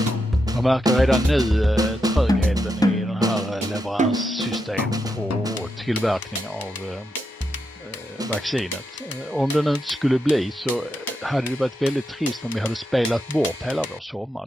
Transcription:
0.06 floor tom loud
0.06 hi-hat pedal medium
0.33 kick medium
0.47 snare soft
0.86 snare loud
0.99 kick medium
1.11 snare loud
1.24 kick medium
1.24 hi-hat pedal medium
1.38 snare medium
1.51 kick medium
1.64 kick medium
1.77 snare loud
2.03 snare loud
2.16 kick medium
2.29 mid tom loud
2.42 kick medium
2.42 hi-hat pedal medium
2.55 snare soft
2.69 snare soft
2.82 mid tom loud
3.21 snare loud
3.35 snare medium
3.61 snare soft
3.61 hi-hat pedal medium
3.74 snare soft
3.99 high tom loud
4.13 snare soft
4.39 snare soft
4.52 snare medium
4.77 floor tom loud
4.77 hi-hat pedal medium
4.91 snare medium
5.05 snare soft
5.17 floor tom soft
5.30 floor tom loud
5.44 snare medium
5.57 ride medium
5.96 hi-hat pedal medium
5.96 ride medium
6.22 ride soft
6.35 hi-hat pedal medium
6.35 ride medium
6.61 ride soft
6.75 ride medium
7.15 hi-hat pedal medium
7.15 ride medium
7.41 kick soft
7.41 ride soft
7.54 ride medium
7.94 ride medium
8.19 snare soft
8.33 hi-hat pedal medium
8.33 ride medium
8.58 ride soft
8.71 hi-hat pedal medium
8.71 ride medium
8.98 ride soft
9.11 ride medium
9.50 hi-hat pedal medium
9.50 ride medium
9.75 ride soft
9.89 ride medium
10.29 ride medium
10.68 hi-hat pedal medium
10.68 ride medium
10.94 ride soft
11.07 hi-hat pedal medium
11.07 ride medium
11.46 ride medium
11.86 ride medium
12.26 hi-hat pedal medium
12.26 ride medium
12.52 ride soft
12.66 ride medium
13.05 hi-hat pedal medium
13.05 ride medium
13.30 ride soft
13.45 hi-hat pedal medium
13.45 ride medium
13.70 ride soft
13.84 ride medium

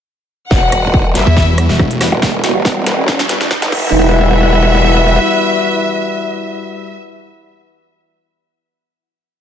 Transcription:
0.51 1.14 E1 medium
0.51 3.69 G3 medium
0.51 3.69 E4 medium
0.51 1.07 F#4 medium
0.51 3.69 F#4 medium
0.51 1.07 F#5 loud
0.51 kick medium
0.51 snare soft
0.51 riser medium
0.72 cross-stick medium
0.72 closed hi-hat medium
0.94 kick medium
1.15 1.25 G1 loud
1.15 1.21 G3 medium
1.15 1.71 E4 medium
1.15 1.21 E4 medium
1.15 1.21 F#4 medium
1.15 1.21 B4 medium
1.15 1.71 E5 loud
1.15 snare medium
1.15 closed hi-hat medium
1.26 1.68 E2 medium
1.37 kick medium
1.37 snare medium
1.58 cross-stick medium
1.58 closed hi-hat medium
1.69 2.10 E1 loud
1.69 snare medium
1.79 kick loud
1.79 cross-stick soft
1.91 closed hi-hat soft
2.01 2.07 G3 medium
2.01 2.07 E4 medium
2.01 2.07 F#4 medium
2.01 2.07 B4 medium
2.01 cross-stick medium
2.01 snare medium
2.01 open hi-hat medium
2.12 2.53 E1 loud
2.22 kick medium
2.22 snare medium
2.44 snare medium
2.44 closed hi-hat medium
2.55 2.99 E1 loud
2.65 kick loud
2.65 snare medium
2.86 2.93 G3 medium
2.86 2.93 E4 medium
2.86 2.93 F#4 medium
2.86 2.93 B4 medium
2.86 snare medium
2.86 closed hi-hat medium
2.99 3.18 D#1 loud
3.08 kick loud
3.08 snare medium
3.19 3.60 E1 loud
3.19 snare medium
3.29 3.36 G3 medium
3.29 3.36 E4 medium
3.29 3.36 F#4 medium
3.29 3.36 B4 medium
3.29 snare loud
3.29 closed hi-hat medium
3.41 snare medium
3.51 kick loud
3.51 snare loud
3.62 3.72 G1 loud
3.62 snare medium
3.62 closed hi-hat soft
3.72 5.18 E1 loud
3.72 6.96 G3 loud
3.72 6.95 E4 medium
3.72 6.96 E4 medium
3.72 6.95 F#4 medium
3.72 6.96 B4 loud
3.72 6.96 B4 medium
3.72 6.96 E5 loud
3.72 6.96 F#5 medium
3.72 kick loud
3.72 crash medium

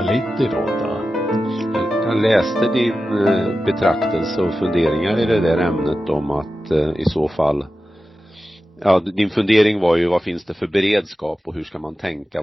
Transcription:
0.00 1.26 A2 soft
0.00 0.25 D4 soft
0.00 0.09 E4 soft
0.00 1.32 F4 soft
0.00 0.08 E5 medium
0.00 1.32 F5 medium
0.08 0.32 E4 soft
0.08 0.52 E5 medium
0.25 0.48 D4 soft
0.40 0.63 E4 soft
0.52 0.78 G#4 soft
0.52 0.68 D5 medium
0.67 0.93 D4 soft
0.67 1.14 C5 medium
0.84 1.08 G#4 soft
1.00 1.24 E4 soft
1.14 1.30 D4 soft
1.14 1.30 B4 medium
1.28 3.23 A2 soft
1.28 1.75 A4 medium
1.45 1.69 C4 soft
1.59 1.84 E4 soft
1.74 1.91 F4 soft
1.74 1.90 C5 medium
1.91 2.17 E4 soft
1.91 2.39 D5 medium
2.06 2.32 C4 soft
2.22 2.49 E4 soft
2.40 2.67 C4 soft
2.40 2.56 C5 medium
2.55 2.84 A3 soft
2.55 3.26 D5 medium
2.73 3.01 C4 soft
2.90 3.19 E4 soft
3.08 3.26 C4 soft
3.24 5.75 A2 medium
3.24 3.82 E5 medium
3.46 3.75 B3 soft
3.65 3.94 D4 soft
3.83 4.03 E4 soft
3.83 4.02 F5 medium
4.02 4.35 D4 soft
4.02 4.65 E5 medium
4.22 4.56 B3 soft
4.44 4.79 D4 soft
4.64 5.00 G#4 soft
4.64 4.87 D5 medium
4.86 5.25 B3 soft
4.86 5.58 C5 medium
5.10 9.29 A1 soft
5.10 5.49 G#4 soft
5.21 9.40 E2 soft
5.33 9.52 E3 soft
5.33 5.71 D4 soft
5.45 9.63 A3 soft
5.56 5.79 B3 soft
5.56 9.75 C4 soft
5.56 5.79 B4 soft
5.67 9.86 E4 soft
5.78 9.97 A4 soft

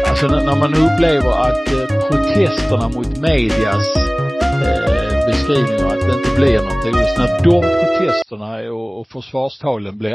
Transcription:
0.00 0.25 C#4 medium
0.00 0.25 F4 medium
0.00 0.25 G#4 medium
0.00 0.26 C#5 medium
0.06 0.15 C#2 loud
0.06 clap loud
0.06 closed hi-hat medium
0.17 clap loud
0.17 closed hi-hat medium
0.29 0.38 G#1 loud
0.29 2.08 C#4 medium
0.29 2.08 D#4 medium
0.29 2.09 G#4 medium
0.29 0.71 D#5 loud
0.29 kick loud
0.29 closed hi-hat medium
0.40 closed hi-hat medium
0.52 0.61 G#2 loud
0.52 closed hi-hat medium
0.63 closed hi-hat soft
0.75 0.84 G#1 medium
0.75 1.22 F5 loud
0.75 snare loud
0.75 closed hi-hat medium
0.86 0.96 G#2 loud
0.86 closed hi-hat soft
0.98 1.07 G#1 loud
0.98 closed hi-hat medium
1.09 closed hi-hat medium
1.20 1.30 G#1 loud
1.20 1.91 D#5 loud
1.20 kick medium
1.20 closed hi-hat medium
1.32 closed hi-hat soft
1.44 1.53 G#1 loud
1.44 closed hi-hat medium
1.55 closed hi-hat medium
1.66 1.76 G#1 loud
1.66 snare loud
1.66 closed hi-hat medium
1.78 closed hi-hat soft
1.89 1.99 G#2 medium
1.89 2.12 C#5 medium
1.89 closed hi-hat medium
2.01 closed hi-hat medium
2.12 2.22 G#1 loud
2.12 3.92 C#4 medium
2.12 3.92 D#4 medium
2.12 3.92 G#4 medium
2.12 2.77 D#5 medium
2.12 closed hi-hat medium
2.24 closed hi-hat medium
2.35 2.44 G#2 medium
2.35 closed hi-hat medium
2.46 closed hi-hat medium
2.58 2.67 G#1 loud
2.58 snare loud
2.58 closed hi-hat medium
2.69 2.79 G#2 loud
2.69 closed hi-hat soft
2.81 2.90 G#1 loud
2.81 closed hi-hat medium
2.92 closed hi-hat soft
3.04 3.13 G#1 loud
3.04 closed hi-hat medium
3.15 closed hi-hat soft
3.27 3.36 G#1 medium
3.27 kick medium
3.27 closed hi-hat medium
3.38 closed hi-hat medium
3.50 3.59 G#1 loud
3.50 3.92 C#5 medium
3.50 snare loud
3.50 closed hi-hat medium
3.61 closed hi-hat soft
3.72 3.82 G#2 loud
3.72 closed hi-hat medium
3.84 closed hi-hat soft
3.95 4.05 C#2 loud
3.95 5.30 C#4 medium
3.95 5.30 F4 medium
3.95 5.30 B4 medium
3.95 4.43 D#5 loud
3.95 kick loud
3.95 closed hi-hat medium
4.07 closed hi-hat medium
4.18 4.28 C#3 loud
4.18 closed hi-hat medium
4.30 closed hi-hat medium
4.41 4.51 C#2 loud
4.41 4.87 F5 loud
4.41 snare loud
4.41 closed hi-hat medium
4.52 4.62 C#3 loud
4.52 closed hi-hat soft
4.64 4.73 C#2 loud
4.64 closed hi-hat medium
4.76 closed hi-hat medium
4.87 4.96 C#2 loud
4.87 5.52 D#5 loud
4.87 kick medium
4.87 closed hi-hat medium
4.99 closed hi-hat soft
5.10 5.19 C#2 loud
5.10 closed hi-hat medium
5.21 closed hi-hat medium
5.33 5.42 C#2 loud
5.33 5.77 C#4 medium
5.33 5.79 F4 soft
5.33 5.77 A#4 medium
5.33 snare loud
5.33 closed hi-hat medium
5.44 closed hi-hat soft
5.55 5.65 C#3 loud
5.55 6.89 C#5 loud
5.55 closed hi-hat medium
5.67 closed hi-hat medium
5.78 5.88 F#1 loud
5.78 7.58 C#4 medium
5.78 7.58 F#4 medium
5.78 7.58 A#4 medium
5.78 closed hi-hat medium
5.90 closed hi-hat medium
6.01 6.11 F#2 loud
6.01 closed hi-hat medium
6.13 closed hi-hat soft
6.24 6.34 F#1 loud
6.24 snare loud
6.24 closed hi-hat medium
6.36 6.45 F#2 loud
6.36 closed hi-hat soft
6.47 6.56 F#1 loud
6.47 6.69 C#6 medium
6.47 kick medium
6.47 closed hi-hat medium
6.59 closed hi-hat soft
6.70 6.79 F#1 loud
6.70 6.91 A#5 medium
6.70 closed hi-hat medium
6.82 closed hi-hat soft
6.93 7.03 F#1 loud
6.93 7.36 D#5 loud
6.93 7.14 F#5 medium
6.93 kick medium
6.93 closed hi-hat medium
7.05 closed hi-hat medium
7.16 7.25 F#1 loud
7.16 7.37 F5 medium
7.16 closed hi-hat medium
7.16 high tom medium
7.27 closed hi-hat soft
7.39 7.48 F#2 loud
7.39 7.60 D#5 medium
7.39 closed hi-hat medium
7.39 mid tom medium
7.50 closed hi-hat medium
7.50 floor tom medium
7.62 8.22 E4 medium
7.62 8.22 F#4 medium
7.62 8.22 G#4 medium
7.62 8.22 B4 medium
7.62 8.04 E5 loud
8.08 8.22 E5 loud

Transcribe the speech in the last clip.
alltså när man upplever att eh, protesterna mot medias eh, beskrivningar att det inte blir något OS, när de protesterna och, och försvarstalen blir